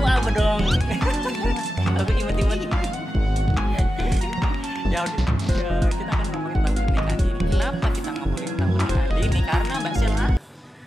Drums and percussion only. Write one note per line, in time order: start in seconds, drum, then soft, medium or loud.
0.07 finger snap medium
0.07 kick loud
0.17 clap loud
0.23 closed hi-hat medium
0.29 finger snap medium
0.38 kick loud
0.38 closed hi-hat medium
0.59 finger snap medium
0.59 low conga loud
0.71 kick loud
0.71 closed hi-hat medium
0.74 kick medium
0.76 kick medium
0.78 finger snap medium
0.78 kick medium
0.78 closed hi-hat soft
0.81 kick soft
0.84 kick soft
0.87 kick soft
0.90 kick soft
0.90 low conga medium
1.02 finger snap medium
1.02 kick loud
1.02 clap loud
1.14 closed hi-hat medium
1.23 closed hi-hat medium
1.35 finger snap medium
1.56 finger snap medium
1.56 closed hi-hat soft
1.59 closed hi-hat soft
1.61 closed hi-hat soft
1.63 closed hi-hat soft
1.66 closed hi-hat soft
1.77 finger snap medium
1.87 clap loud
1.87 low conga medium
1.90 low conga medium
1.93 low conga medium
1.96 closed hi-hat medium
1.96 low conga medium
2.08 finger snap medium
2.08 kick loud
2.20 closed hi-hat medium
2.29 finger snap medium
2.41 kick loud
2.41 closed hi-hat medium
2.51 closed hi-hat medium
2.72 kick loud
2.72 clap loud
2.84 finger snap medium
2.84 closed hi-hat medium
2.93 closed hi-hat soft
3.15 kick medium
3.36 closed hi-hat medium
3.48 kick loud
3.50 kick medium
3.54 finger snap medium
3.54 kick medium
3.54 clap loud
3.78 finger snap medium
3.78 kick loud
3.78 closed hi-hat medium
4.00 finger snap medium
4.12 kick loud
4.12 closed hi-hat medium
4.14 closed hi-hat medium
4.16 closed hi-hat soft
4.19 closed hi-hat soft
4.21 closed hi-hat medium
4.33 finger snap medium
4.38 low conga medium
4.42 kick loud
4.42 clap loud
4.54 finger snap medium
4.64 closed hi-hat medium
4.76 finger snap medium
4.85 high tom medium
4.97 closed hi-hat medium
5.06 finger snap medium
5.06 snare medium
5.06 closed hi-hat medium
5.18 snare medium
5.28 finger snap medium
5.28 clap loud
5.28 mid tom loud
5.28 low conga medium
5.39 snare soft
5.39 closed hi-hat medium
5.42 snare soft
5.44 snare medium
5.46 kick loud
5.46 snare medium
5.49 snare medium
5.49 closed hi-hat medium
5.52 snare medium
5.55 snare medium
5.58 snare medium
5.82 kick loud
5.82 closed hi-hat medium
5.91 finger snap medium
5.91 closed hi-hat medium
6.12 finger snap medium
6.12 kick loud
6.12 clap loud
6.24 closed hi-hat medium
6.34 finger snap medium
6.55 kick medium
6.67 finger snap medium
6.67 open hi-hat medium
6.76 closed hi-hat medium
6.88 finger snap medium
6.88 kick loud
6.98 clap loud
7.10 finger snap medium
7.10 closed hi-hat medium
7.19 kick loud
7.19 closed hi-hat medium
7.40 finger snap medium
7.40 low conga medium
7.52 kick loud
7.52 closed hi-hat medium
7.62 finger snap medium
7.62 closed hi-hat medium
7.74 low conga medium
7.83 finger snap medium
7.83 kick loud
7.83 clap loud
7.95 closed hi-hat medium
8.04 closed hi-hat medium
8.16 finger snap medium
8.37 finger snap medium
8.37 closed hi-hat medium
8.47 closed hi-hat medium
8.59 finger snap medium
8.68 low conga medium
8.80 clap loud
8.80 closed hi-hat medium
8.89 finger snap medium
8.89 closed hi-hat medium
8.95 kick loud
9.11 finger snap medium
9.22 kick medium
9.22 closed hi-hat medium
9.25 kick medium
9.29 kick medium
9.32 finger snap medium
9.32 kick medium
9.32 closed hi-hat medium
9.36 kick loud
9.39 kick loud
9.53 kick loud
9.53 clap loud
9.65 finger snap medium
9.65 closed hi-hat soft
9.67 finger snap medium
9.70 finger snap medium
9.70 closed hi-hat soft
9.72 finger snap soft
9.72 closed hi-hat medium
9.80 closed hi-hat medium
9.86 finger snap soft
9.96 kick medium
10.08 finger snap soft
10.08 open hi-hat medium
10.12 finger snap soft
10.17 finger snap soft
10.17 closed hi-hat medium
10.23 finger snap soft
10.29 kick loud